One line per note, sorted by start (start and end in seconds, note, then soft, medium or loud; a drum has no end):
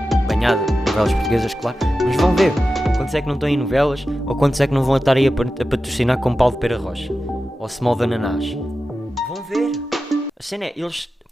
0.00 0.10 D2 loud
0.00 0.12 D4 medium
0.00 0.12 G4 medium
0.00 1.59 G4 medium
0.00 0.11 G5 medium
0.11 0.30 C2 loud
0.11 1.61 D#3 medium
0.11 1.61 C4 medium
0.11 1.24 G5 loud
0.11 kick loud
0.11 closed hi-hat medium
0.30 0.48 C2 loud
0.30 1.02 A5 medium
0.30 kick medium
0.30 closed hi-hat medium
0.49 1.05 G4 medium
0.49 closed hi-hat medium
0.68 1.04 C2 loud
0.68 kick medium
0.68 closed hi-hat medium
0.87 snare loud
0.87 clap loud
0.87 closed hi-hat medium
1.06 1.24 C2 loud
1.06 1.63 G4 medium
1.06 1.59 G5 medium
1.06 kick loud
1.06 closed hi-hat medium
1.25 1.43 C2 loud
1.25 1.63 G5 loud
1.25 closed hi-hat medium
1.43 closed hi-hat medium
1.62 3.12 D3 medium
1.62 3.12 A3 medium
1.62 3.12 F#4 medium
1.62 closed hi-hat medium
1.81 2.18 F#2 loud
1.81 2.94 A5 loud
1.81 2.53 A5 medium
1.81 kick medium
1.81 closed hi-hat medium
2.00 3.13 F#4 medium
2.00 closed hi-hat medium
2.19 2.49 D2 loud
2.19 3.13 D4 medium
2.19 kick medium
2.19 snare medium
2.19 clap medium
2.19 closed hi-hat medium
2.38 snare loud
2.38 clap medium
2.38 closed hi-hat medium
2.48 2.56 D3 loud
2.57 2.84 D2 loud
2.57 3.10 F#5 medium
2.57 kick loud
2.57 closed hi-hat medium
2.76 snare medium
2.76 closed hi-hat medium
2.86 3.06 A2 loud
2.86 kick loud
2.94 closed hi-hat medium
3.05 3.13 C2 loud
3.13 3.31 G1 loud
3.13 6.12 D3 medium
3.13 6.12 A#3 medium
3.13 7.62 G4 medium
3.13 4.26 A#5 loud
3.32 3.50 D2 loud
3.51 4.06 D4 medium
3.70 4.06 G1 loud
4.07 4.26 G1 loud
4.07 5.20 D4 medium
4.26 4.81 G1 loud
4.26 4.82 A#5 loud
4.83 5.01 F#1 loud
4.83 5.97 A#5 loud
5.03 6.15 G4 medium
5.21 5.39 D2 loud
5.21 6.16 D4 medium
5.59 5.86 D2 loud
5.88 6.14 D2 loud
6.15 6.33 C2 loud
6.15 7.65 D#3 medium
6.15 7.65 C4 medium
6.15 7.28 G5 loud
6.34 6.52 C2 loud
6.53 7.09 G4 medium
6.72 7.08 C2 loud
7.10 7.28 C2 loud
7.10 7.66 G4 medium
7.29 7.47 C2 loud
7.29 7.66 G5 loud
7.66 9.16 D3 medium
7.66 9.16 A3 medium
7.66 9.16 F#4 medium
7.85 8.21 F#2 loud
7.85 8.98 A5 loud
8.04 9.17 F#4 medium
8.23 8.53 D2 loud
8.23 9.17 D4 medium
8.52 8.60 D3 loud
8.61 8.88 D2 loud
8.89 9.10 A2 loud
9.08 9.17 C2 loud
9.17 10.29 A#5 loud
9.17 closed hi-hat medium
9.36 closed hi-hat medium
9.55 10.10 D4 medium
9.55 closed hi-hat medium
9.74 closed hi-hat medium
9.92 snare loud
9.92 clap loud
9.92 closed hi-hat medium
10.11 10.29 D4 medium
10.11 closed hi-hat medium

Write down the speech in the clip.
Banhada, novelas portuguesas, claro. Mas vão ver quantos é que não estão em novelas ou quantos é que não vão estar aí a, a patrocinar com Paulo de Pera Rocha ou Small de Ananás. Vão ver. A cena é, eles